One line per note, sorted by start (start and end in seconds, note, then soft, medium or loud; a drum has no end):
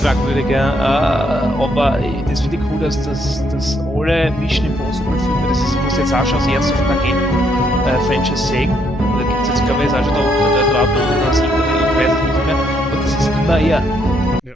0.01 2.28 G#1 medium
0.01 0.08 G#1 medium
0.01 0.11 G#2 medium
0.01 4.47 G#2 medium
0.01 2.23 D3 medium
0.01 0.11 G#3 medium
0.01 0.58 B3 medium
0.01 0.59 B3 medium
0.01 0.57 B4 medium
0.01 0.59 B5 medium
0.01 taiko medium
0.01 impact medium
0.16 0.22 G#1 soft
0.16 0.25 G#3 medium
0.16 0.24 D4 medium
0.29 0.36 G#1 medium
0.29 0.39 G#2 medium
0.29 0.38 G#4 medium
0.45 0.53 G#3 medium
0.57 0.64 G#1 medium
0.57 0.67 G#2 medium
0.57 0.67 G#3 medium
0.57 1.14 C#4 medium
0.57 1.13 C#4 medium
0.57 1.14 C#4 medium
0.57 1.15 C#5 medium
0.57 1.14 C#6 medium
0.57 taiko medium
0.72 0.81 G#3 medium
0.86 0.92 G#1 soft
0.86 0.95 G#3 medium
0.86 0.95 D4 medium
0.86 taiko mid medium
1.00 1.06 G#1 medium
1.00 1.09 G#2 medium
1.00 1.09 G#3 medium
1.00 taiko medium
1.14 1.20 G#1 soft
1.14 1.23 G#2 medium
1.14 1.98 B3 medium
1.14 1.99 B3 medium
1.14 1.23 G#4 medium
1.14 1.98 B4 medium
1.14 1.98 B5 medium
1.28 1.34 G#1 soft
1.28 1.37 G#3 medium
1.28 1.37 D4 medium
1.42 1.48 G#1 medium
1.42 1.51 G#2 medium
1.42 1.51 G#3 medium
1.57 1.65 G#2 medium
1.71 1.76 G#1 soft
1.71 1.79 G#2 medium
1.71 1.79 B3 medium
1.71 taiko mid medium
1.84 1.90 G#1 medium
1.84 1.93 G#2 medium
1.84 1.93 G#3 medium
1.84 taiko medium
1.97 2.04 G#1 medium
1.97 2.07 G#2 medium
1.97 2.26 F#3 medium
1.97 2.27 F#3 medium
1.97 2.07 B3 medium
1.97 2.26 F#4 medium
1.97 2.26 F#5 medium
1.97 taiko mid medium
2.12 2.18 G#1 soft
2.12 2.21 G#3 medium
2.12 2.21 D4 medium
2.26 2.32 C#2 medium
2.26 4.52 C#2 medium
2.26 2.36 C#2 medium
2.26 2.35 C#3 medium
2.26 3.64 G#3 medium
2.26 4.47 E4 medium
2.26 3.64 G#4 medium
2.26 3.67 G#5 medium
2.26 taiko loud
2.41 2.46 C#2 soft
2.41 2.49 C#3 medium
2.41 2.49 G#3 medium
2.55 2.60 C#2 medium
2.55 2.64 C#2 medium
2.55 2.63 C#4 medium
2.70 2.78 C#3 medium
2.82 2.88 C#2 medium
2.82 2.92 C#2 loud
2.82 2.91 C#3 medium
2.82 taiko medium
2.97 3.05 C#3 medium
3.11 3.17 C#2 medium
3.11 3.19 C#3 medium
3.11 3.20 G#3 medium
3.11 taiko mid medium
3.25 3.33 C#2 medium
3.25 3.31 C#2 medium
3.25 3.33 C#3 medium
3.25 taiko medium
3.39 3.47 C#2 medium
3.39 3.45 C#2 medium
3.39 3.47 C#4 medium
3.53 3.59 C#2 medium
3.53 3.61 C#3 medium
3.53 3.61 G#3 medium
3.66 3.75 C#2 medium
3.66 3.73 C#2 medium
3.66 3.75 C#3 medium
3.81 3.89 C#2 medium
3.95 4.03 C#2 medium
3.95 4.01 C#2 medium
3.95 4.03 E3 medium
3.95 taiko mid medium
4.09 4.14 C#2 medium
4.09 4.17 C#2 loud
4.09 4.17 C#3 medium
4.09 taiko medium
4.23 4.28 C#2 medium
4.23 4.32 C#2 medium
4.23 4.31 E3 medium
4.23 4.49 G#3 medium
4.23 4.49 G#4 medium
4.23 4.49 G#5 medium
4.23 taiko mid medium
4.37 4.43 C#2 medium
4.37 4.46 C#3 medium
4.37 4.46 G#3 medium
4.50 9.01 F#1 medium
4.50 4.57 F#1 medium
4.50 8.83 F#2 medium
4.50 4.60 F#2 medium
4.50 4.60 F#3 medium
4.50 5.06 A3 medium
4.50 8.83 C#4 medium
4.50 5.07 A4 medium
4.50 5.07 A5 loud
4.50 taiko loud
4.66 4.71 F#1 medium
4.66 4.74 F#3 medium
4.66 4.74 C#4 medium
4.79 4.85 F#1 medium
4.79 4.88 F#2 medium
4.79 4.88 F#4 medium
4.93 5.01 F#3 medium
5.06 5.13 F#1 medium
5.06 5.16 F#2 medium
5.06 5.16 F#3 medium
5.06 5.63 B3 medium
5.06 5.63 B4 medium
5.06 5.62 B5 loud
5.06 taiko medium
5.22 5.30 F#3 medium
5.35 5.41 F#1 medium
5.35 5.44 F#3 medium
5.35 5.44 C#4 medium
5.35 taiko mid medium
5.49 5.55 F#1 medium
5.49 5.58 F#2 medium
5.49 5.58 F#3 loud
5.49 taiko medium
5.62 5.69 F#1 medium
5.62 5.72 F#2 medium
5.62 6.18 C#4 loud
5.62 6.19 C#4 medium
5.62 6.20 C#4 medium
5.62 5.72 F#4 medium
5.62 6.19 C#5 medium
5.62 6.18 C#6 loud
5.77 5.83 F#1 medium
5.77 5.86 F#3 medium
5.77 5.86 C#4 medium
5.91 5.97 F#1 medium
5.91 6.00 F#2 loud
5.91 6.00 F#3 loud
6.05 6.14 F#2 medium
6.18 6.25 F#1 medium
6.18 6.28 F#2 medium
6.18 6.28 A3 medium
6.18 6.37 B3 medium
6.18 6.37 B3 loud
6.18 6.38 B3 medium
6.18 6.38 B4 medium
6.18 6.38 B5 loud
6.18 taiko mid medium
6.33 6.39 F#1 loud
6.33 6.41 F#2 loud
6.33 6.42 F#3 medium
6.33 taiko medium
6.37 6.56 C#4 medium
6.37 6.57 C#4 medium
6.37 6.57 C#4 loud
6.37 6.56 C#5 medium
6.37 6.57 C#6 loud
6.47 6.53 F#1 medium
6.47 6.55 F#2 medium
6.47 6.56 A3 medium
6.47 taiko mid medium
6.56 6.75 D4 loud
6.56 6.75 D4 medium
6.56 6.75 D5 loud
6.56 6.75 D6 loud
6.61 6.67 F#1 medium
6.61 6.70 F#3 medium
6.61 6.70 C#4 medium
6.74 6.81 F#1 loud
6.74 6.84 F#2 loud
6.74 6.83 F#3 loud
6.74 7.31 C#4 loud
6.74 7.30 C#4 loud
6.74 7.32 C#5 loud
6.74 7.31 C#6 loud
6.74 taiko loud
6.89 6.95 F#1 medium
6.89 6.98 F#3 medium
6.89 6.98 C#4 medium
7.03 7.09 F#1 medium
7.03 7.12 F#2 medium
7.03 7.12 F#4 medium
7.18 7.26 F#3 medium
7.31 7.37 F#1 medium
7.31 7.40 F#2 loud
7.31 7.39 F#3 medium
7.31 7.87 B3 loud
7.31 7.88 B3 loud
7.31 7.87 B4 loud
7.31 7.86 B5 loud
7.31 taiko medium
7.45 7.54 F#3 medium
7.59 7.65 F#1 medium
7.59 7.68 F#3 medium
7.59 7.68 C#4 medium
7.59 taiko mid medium
7.73 7.79 F#1 medium
7.73 7.82 F#2 loud
7.73 7.82 F#3 medium
7.73 taiko medium
7.87 7.93 F#1 medium
7.87 7.96 F#2 medium
7.87 8.42 A3 loud
7.87 8.42 A3 medium
7.87 8.42 A3 loud
7.87 7.96 F#4 medium
7.87 8.43 A4 loud
7.87 8.43 A5 loud
8.01 8.07 F#1 medium
8.01 8.10 F#3 medium
8.01 8.10 C#4 medium
8.15 8.21 F#1 medium
8.15 8.24 F#2 loud
8.15 8.24 F#3 loud
8.30 8.38 F#2 medium
8.43 8.49 F#1 medium
8.43 8.52 F#2 medium
8.43 8.71 A3 medium
8.43 8.52 A3 medium
8.43 8.71 A3 medium
8.43 8.71 A3 loud
8.43 8.71 A4 medium
8.43 8.71 A5 loud
8.43 taiko mid medium
8.57 8.63 F#1 loud
8.57 8.66 F#2 loud
8.57 8.66 F#3 medium
8.57 taiko medium
8.71 8.77 F#1 medium
8.71 8.80 F#2 medium
8.71 8.79 A3 medium
8.71 taiko mid medium
8.85 8.91 F#1 medium
8.85 8.94 F#3 medium
8.85 8.94 C#4 medium
8.99 9.05 G#1 loud
8.99 11.25 G#1 medium
8.99 9.08 G#2 loud
8.99 13.44 G#2 loud
8.99 9.08 G#3 loud
8.99 10.07 B3 loud
8.99 10.08 B3 loud
8.99 11.20 D4 loud
8.99 10.08 B4 loud
8.99 10.08 B5 loud
8.99 taiko loud
9.13 9.19 G#1 medium
9.13 9.22 G#3 medium
9.13 9.22 D4 medium
9.27 9.33 G#1 medium
9.27 9.36 G#2 medium
9.27 9.36 G#4 medium
9.42 9.50 G#3 medium
9.55 9.61 G#1 loud
9.55 9.64 G#2 loud
9.55 9.64 G#3 loud
9.55 taiko loud
9.69 9.78 G#3 medium
9.84 9.90 G#1 medium
9.84 9.92 G#3 medium
9.84 9.92 D4 medium
9.84 taiko mid medium
9.97 10.03 G#1 loud
9.97 10.06 G#2 loud
9.97 10.06 G#3 loud
9.97 taiko medium
10.11 10.17 G#1 medium
10.11 10.20 G#2 medium
10.11 10.94 G#4 loud
10.11 10.20 G#4 medium
10.11 10.96 G#4 loud
10.11 10.96 G#5 loud
10.11 10.94 G#6 loud
10.26 10.31 G#1 medium
10.26 10.34 G#3 medium
10.26 10.34 D4 medium
10.39 10.46 G#1 loud
10.39 10.48 G#2 loud
10.39 10.48 G#3 loud
10.53 10.62 G#2 medium
10.67 10.74 G#1 medium
10.67 10.76 G#2 medium
10.67 10.76 B3 medium
10.67 taiko mid medium
10.81 10.88 G#1 medium
10.81 10.90 G#2 loud
10.81 10.90 G#3 loud
10.81 taiko medium
10.95 11.02 G#1 medium
10.95 11.04 G#2 medium
10.95 11.04 B3 medium
10.95 11.24 F#4 loud
10.95 11.23 F#4 loud
10.95 11.24 F#4 loud
10.95 11.24 F#5 loud
10.95 11.24 F#6 loud
10.95 taiko mid medium
11.09 11.16 G#1 medium
11.09 11.18 G#3 medium
11.09 11.18 D4 medium
11.23 11.32 C#2 loud
11.23 13.50 C#2 medium
11.23 11.30 C#2 loud
11.23 11.32 C#3 loud
11.23 13.45 C#4 loud
11.23 12.34 E4 loud
11.23 12.36 E4 loud
11.23 12.37 E5 loud
11.23 12.36 E6 loud
11.23 taiko loud
11.38 11.44 C#2 medium
11.38 11.46 C#3 medium
11.38 11.46 G#3 medium
11.52 11.60 C#2 medium
11.52 11.58 C#2 medium
11.52 11.60 C#4 medium
11.66 11.75 C#3 medium
11.80 11.88 C#2 loud
11.80 11.86 C#2 medium
11.80 11.88 C#3 loud
11.80 taiko medium
11.94 12.03 C#3 medium
12.08 12.14 C#2 medium
12.08 12.17 C#3 medium
12.08 12.16 G#3 medium
12.08 taiko mid medium
12.22 12.27 C#2 loud
12.22 12.30 C#2 loud
12.22 12.31 C#3 medium
12.22 taiko medium
12.36 12.41 C#2 medium
12.36 12.45 C#2 medium
12.36 12.92 C#4 loud
12.36 12.44 C#4 medium
12.36 12.92 C#4 loud
12.36 12.93 C#4 loud
12.36 12.92 C#5 loud
12.36 12.91 C#6 loud
12.50 12.56 C#2 medium
12.50 12.59 C#3 medium
12.50 12.58 G#3 medium
12.63 12.70 C#2 loud
12.63 12.73 C#2 medium
12.63 12.72 C#3 loud
12.78 12.87 C#2 medium
12.91 13.00 C#2 medium
12.91 12.98 C#2 medium
12.91 13.00 E3 medium
12.91 13.47 G#3 loud
12.91 13.48 G#3 loud
12.91 13.47 G#3 loud
12.91 13.47 G#4 medium
12.91 13.47 G#5 loud
12.91 taiko mid medium
13.05 13.12 C#2 medium
13.05 13.14 C#2 loud
13.05 13.14 C#3 loud
13.05 taiko medium
13.19 13.28 C#2 medium
13.19 13.26 C#2 medium
13.19 13.28 E3 medium
13.19 taiko mid medium
13.33 13.40 C#2 medium
13.33 13.42 C#3 medium
13.33 13.42 G#3 medium
13.47 14.39 F#1 medium
13.47 13.54 F#2 loud
13.47 13.57 F#2 loud
13.47 14.39 F#2 medium
13.47 13.56 F#3 loud
13.47 14.04 A3 loud
13.47 14.05 A3 medium
13.47 14.04 A3 loud
13.47 14.39 C#4 loud
13.47 14.05 A4 medium
13.47 14.04 A5 loud
13.47 taiko medium
13.62 13.68 F#2 medium
13.62 13.71 F#3 medium
13.62 13.70 C#4 medium
13.75 13.82 F#2 medium
13.75 13.85 F#2 medium
13.75 13.84 F#4 medium
13.90 13.99 F#3 medium
14.04 14.10 F#2 loud
14.04 14.13 F#2 loud
14.04 14.13 F#3 loud
14.04 14.39 B3 medium
14.04 14.39 B3 loud
14.04 14.39 B4 medium
14.04 14.39 B5 loud
14.04 taiko loud
14.19 14.27 F#3 medium
14.32 14.38 F#2 medium
14.32 14.39 F#3 medium
14.32 14.39 C#4 medium
14.32 taiko mid medium